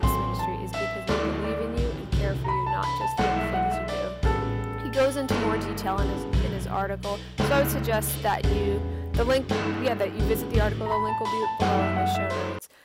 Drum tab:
HH |x-xx-xx-xx-x|x-xx-xx-xx-x|x-xx-xx-xx-x|
SD |---o-----o--|---o-----o--|---o-----o-o|
BD |o----oo-----|o----oo-----|o-o--oo-----|